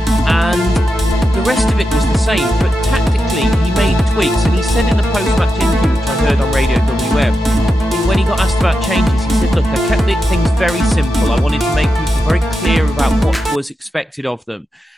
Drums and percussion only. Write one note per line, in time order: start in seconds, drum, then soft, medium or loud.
0.07 mid tom loud
0.07 open hi-hat loud
0.07 ride medium
0.18 closed hi-hat medium
0.18 mid tom medium
0.30 kick loud
0.30 closed hi-hat medium
0.41 closed hi-hat medium
0.53 open hi-hat loud
0.53 ride medium
0.65 closed hi-hat medium
0.76 kick loud
0.76 closed hi-hat medium
0.88 closed hi-hat medium
0.99 open hi-hat loud
0.99 ride medium
1.11 closed hi-hat medium
1.22 kick loud
1.22 closed hi-hat medium
1.34 closed hi-hat medium
1.45 open hi-hat loud
1.45 ride medium
1.57 closed hi-hat medium
1.57 mid tom medium
1.68 kick loud
1.68 closed hi-hat medium
1.80 closed hi-hat medium
1.91 mid tom medium
1.91 open hi-hat loud
1.91 ride medium
2.03 closed hi-hat medium
2.03 mid tom medium
2.14 kick loud
2.14 closed hi-hat medium
2.26 closed hi-hat medium
2.38 open hi-hat loud
2.38 ride medium
2.49 closed hi-hat medium
2.61 kick loud
2.61 closed hi-hat medium
2.72 closed hi-hat medium
2.84 open hi-hat loud
2.84 ride medium
2.95 closed hi-hat medium
3.07 kick loud
3.07 closed hi-hat medium
3.19 closed hi-hat medium
3.30 open hi-hat loud
3.30 ride medium
3.42 closed hi-hat medium
3.42 mid tom medium
3.53 kick loud
3.53 closed hi-hat medium
3.65 closed hi-hat medium
3.76 mid tom medium
3.76 open hi-hat loud
3.76 ride medium
3.88 closed hi-hat medium
3.88 mid tom medium
3.99 kick loud
3.99 closed hi-hat medium
4.11 closed hi-hat medium
4.22 open hi-hat loud
4.22 ride medium
4.34 closed hi-hat medium
4.45 kick loud
4.45 closed hi-hat medium
4.57 closed hi-hat medium
4.68 open hi-hat loud
4.68 ride medium
4.80 closed hi-hat medium
4.91 kick loud
4.91 closed hi-hat medium
5.03 closed hi-hat medium
5.15 open hi-hat loud
5.15 ride medium
5.26 closed hi-hat medium
5.26 mid tom medium
5.38 kick loud
5.38 closed hi-hat medium
5.49 closed hi-hat medium
5.61 mid tom loud
5.61 open hi-hat loud
5.61 ride medium
5.72 closed hi-hat medium
5.72 mid tom medium
5.84 kick loud
5.84 closed hi-hat medium
5.95 closed hi-hat medium
6.07 open hi-hat loud
6.07 ride medium
6.18 closed hi-hat medium
6.30 kick loud
6.30 closed hi-hat medium
6.42 closed hi-hat medium
6.53 open hi-hat loud
6.53 ride medium
6.65 closed hi-hat medium
6.76 kick loud
6.76 closed hi-hat medium
6.88 closed hi-hat medium
6.99 open hi-hat loud
6.99 ride medium
7.11 closed hi-hat medium
7.11 mid tom medium
7.22 kick loud
7.22 closed hi-hat medium
7.34 closed hi-hat medium
7.45 mid tom loud
7.45 open hi-hat loud
7.45 ride medium
7.57 closed hi-hat medium
7.57 mid tom medium
7.68 kick loud
7.68 closed hi-hat medium
7.80 closed hi-hat medium
7.91 open hi-hat loud
7.91 ride medium
8.03 closed hi-hat medium
8.14 kick loud
8.14 closed hi-hat medium
8.26 closed hi-hat medium
8.38 open hi-hat loud
8.38 ride medium
8.49 closed hi-hat medium
8.61 kick loud
8.61 closed hi-hat medium
8.72 closed hi-hat medium
8.84 open hi-hat loud
8.84 ride medium
8.95 closed hi-hat medium
8.95 mid tom medium
9.07 kick loud
9.07 closed hi-hat medium
9.18 closed hi-hat medium
9.30 mid tom loud
9.30 open hi-hat loud
9.30 ride medium
9.42 closed hi-hat medium
9.42 mid tom loud
9.53 kick loud
9.53 closed hi-hat medium
9.65 closed hi-hat soft
9.76 open hi-hat loud
9.76 ride medium
9.88 closed hi-hat medium
9.99 kick loud
9.99 closed hi-hat medium
10.11 closed hi-hat medium
10.22 open hi-hat loud
10.22 ride medium
10.34 closed hi-hat medium
10.45 kick loud
10.45 closed hi-hat medium
10.57 closed hi-hat medium
10.68 open hi-hat loud
10.68 ride medium
10.80 closed hi-hat medium
10.80 mid tom medium
10.91 kick loud
10.91 closed hi-hat medium
11.03 closed hi-hat medium
11.15 mid tom loud
11.15 open hi-hat loud
11.15 ride medium
11.26 closed hi-hat medium
11.26 mid tom loud
11.38 kick loud
11.38 closed hi-hat medium
11.49 closed hi-hat medium
11.61 open hi-hat loud
11.61 ride medium
11.72 closed hi-hat medium
11.84 kick loud
11.84 closed hi-hat medium
11.95 closed hi-hat medium
12.07 open hi-hat loud
12.07 ride medium
12.18 closed hi-hat medium
12.30 kick loud
12.30 closed hi-hat medium
12.42 closed hi-hat medium
12.53 open hi-hat loud
12.53 ride medium
12.65 closed hi-hat medium
12.65 mid tom medium
12.76 kick loud
12.76 closed hi-hat medium
12.88 closed hi-hat medium
12.99 mid tom loud
12.99 open hi-hat loud
12.99 ride medium
13.11 closed hi-hat medium
13.11 mid tom loud
13.22 kick loud
13.22 closed hi-hat medium
13.34 clap medium
13.34 closed hi-hat medium
13.45 open hi-hat loud
13.45 ride medium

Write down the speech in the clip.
And the rest of it was the same, but tactically he made tweaks and he said in the post match interview, which I heard on Radio WM, when he got asked about changes, he said, look, I kept things very simple. I wanted to make people very clear about what was expected of them.